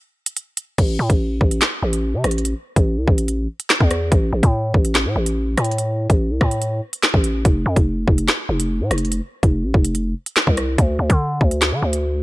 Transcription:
0.26 closed hi-hat
0.37 closed hi-hat
0.57 closed hi-hat
0.78 A1, kick, closed hi-hat, crash
0.99 A2
1.10 A1, kick, closed hi-hat
1.41 A1, kick
1.51 closed hi-hat
1.61 snare, clap, closed hi-hat
1.83 A1
1.93 closed hi-hat
2.14 C3
2.24 A1, cross-stick, closed hi-hat
2.31 closed hi-hat
2.38 closed hi-hat
2.45 closed hi-hat
2.76 A1, kick, closed hi-hat
2.97 C2
3.08 A1, kick
3.18 closed hi-hat
3.28 closed hi-hat
3.60 closed hi-hat
3.70 snare, clap, closed hi-hat
3.81 E2, kick
3.91 cross-stick, closed hi-hat
4.12 A1, kick, closed hi-hat
4.33 A1
4.43 A2, kick, closed hi-hat
4.74 A1, kick
4.85 closed hi-hat
4.95 snare, clap, closed hi-hat
5.05 A2
5.16 A1
5.26 closed hi-hat
5.58 A2, cross-stick, closed hi-hat
5.64 closed hi-hat
5.71 closed hi-hat
5.78 closed hi-hat
6.10 A1, kick, closed hi-hat
6.30 C2
6.41 A2, kick, cross-stick
6.51 closed hi-hat
6.62 closed hi-hat
6.93 closed hi-hat
7.03 snare, clap, closed hi-hat
7.14 A1, kick
7.24 closed hi-hat
7.45 F1, kick, closed hi-hat
7.66 F2
7.76 F1, kick, closed hi-hat
8.08 F1, kick
8.18 closed hi-hat
8.28 snare, clap, closed hi-hat
8.49 F1
8.60 closed hi-hat
8.80 A2
8.91 F1, cross-stick, closed hi-hat
8.98 closed hi-hat
9.05 closed hi-hat
9.12 closed hi-hat
9.43 F1, kick, closed hi-hat
9.64 A1
9.74 F1, kick
9.85 closed hi-hat
9.95 closed hi-hat
10.26 closed hi-hat
10.37 snare, clap, closed hi-hat
10.47 C2, kick
10.57 cross-stick, closed hi-hat
10.78 D2, kick, closed hi-hat
10.99 D2
11.10 D3, kick, closed hi-hat
11.41 D2, kick
11.51 closed hi-hat
11.62 snare, clap, closed hi-hat
11.72 D3
11.82 D2
11.93 closed hi-hat

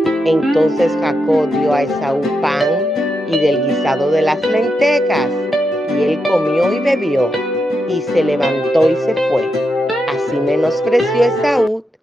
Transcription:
0.04 F3 A3 C4 E4 G4
0.43 D4
0.60 A3 C4 G4
0.77 F3 A3 C4 G4
1.33 A3 C4 G4
1.38 C4
1.51 F3 A3 C4 G4
1.71 A3 C4 G4
1.87 F3 A3 C4 G4
2.07 A3 C4 G4
2.22 F3 A3 C4 G4
2.59 F3 A3 C4 G4 D5
2.79 A3 C4 G4
2.95 G3 B3 D4 F#4
3.33 D5
3.53 B3 D4 F#4
3.69 G3 B3 D4 F#4
4.42 G3 B3 D4 F#4 B4
4.63 B3 D4 F#4
4.79 G3 B3 D4 F#4
5.15 G3 B3 D4 F#4
5.52 G3 B3 D4 F#4 D5
5.71 B3 D4 F#4
5.88 G3 B3 D4 F#4
6.25 D5
6.45 B3 D4 F#4
6.61 G3 B3 D4 F#4
7.18 B3 D4 F#4
7.34 G3 B3 D4 F#4 B4
7.54 B3 D4 F#4
7.70 G3 B3 D4 F#4
7.89 B3 D4 F#4
8.07 G3 B3 D4 F#4
8.43 C3 C4 E4 G4 C5
8.64 C4 E4 G4
8.80 C3 C4 E4 G4
9.17 C5
9.37 C4 E4 G4
9.53 C3 C4 E4 G4
9.90 B4
10.11 C4 E4 G4
10.27 C3 C4 E4 G4
10.47 C4 E4 G4
10.64 C3 C4 E4 G4
10.84 C4 E4 G4
11.00 C3 C4 E4 G4 A4
11.37 C3 C4 E4 G4
11.57 C4 E4 G4

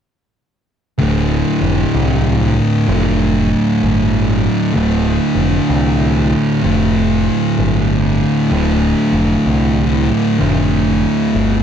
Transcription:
0.98 D1 D2 A2 D3
1.61 F1
1.94 C2
2.88 F1 D2 A2 D3
3.82 G1
4.75 D1 D2 A2 D3
5.35 F1
5.69 C2
6.63 F1 D2 A2 D3
7.59 G1
8.51 D1 D2 A2 D3
9.12 F1
9.46 C2
10.39 F1 D2 A2 D3
11.34 G1

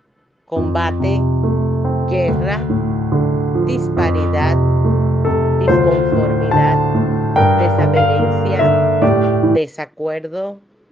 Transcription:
0.56 F2
1.00 C3
1.43 A3
1.85 C4
2.28 D2
2.70 A2
3.12 D3
3.55 F3
3.97 F2
4.40 C3
4.84 A3
5.25 C3 A4
5.68 D2 F4 C5
6.12 A2
6.51 D3 A5
6.95 A2
7.36 G2 A#4 G5
7.78 D3
7.97 F5
8.19 A#3
8.59 D3 E5
9.02 A2 G4 D5
9.43 E3

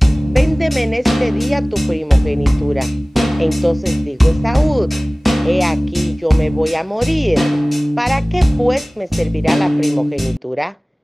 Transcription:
0.01 D2, kick, closed hi-hat
0.36 kick, closed hi-hat
0.71 closed hi-hat
1.05 D2, snare, closed hi-hat
1.40 closed hi-hat
1.76 D2, closed hi-hat
2.11 D2, kick, closed hi-hat
2.46 kick, closed hi-hat
2.81 closed hi-hat
3.16 D2, snare, closed hi-hat
3.51 closed hi-hat
3.86 D2, closed hi-hat
4.20 D2, kick, closed hi-hat
4.55 kick, closed hi-hat
4.91 closed hi-hat
5.25 D2, snare, closed hi-hat
5.61 closed hi-hat
5.95 D2, closed hi-hat
6.31 D2, kick, closed hi-hat
6.66 closed hi-hat
7.01 A1, closed hi-hat
7.36 D3, snare, closed hi-hat
7.71 closed hi-hat
8.06 A1, closed hi-hat
8.41 D2, kick, closed hi-hat
8.77 closed hi-hat
9.12 A1, closed hi-hat
9.47 D3, snare, closed hi-hat
9.83 closed hi-hat
10.18 A1, closed hi-hat

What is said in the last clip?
véndeme en este día tu primogenitura. Entonces dijo Esaú, he aquí yo me voy a morir. ¿Para qué pues me servirá la primogenitura?